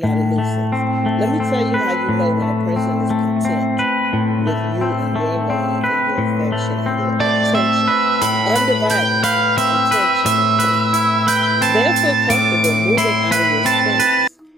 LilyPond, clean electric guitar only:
\new Staff \with { instrumentName = "Clean electric guitar" } { \time 6/8 \key a \minor \tempo 4. = 59 a,8 a8 c'8 a8 c'8 b'8 | a,8 a8 c'8 a8 c'8 b'8 | a,8 a8 c'8 a8 c'8 b'8 | a,8 a8 c'8 a8 c'8 b'8 |
a,8 b'4 b'8 c'8 b'8 | a,8 b'8 e'8 b'8 c'4 | a,4 e'8 b'8 c'8 b'8 | }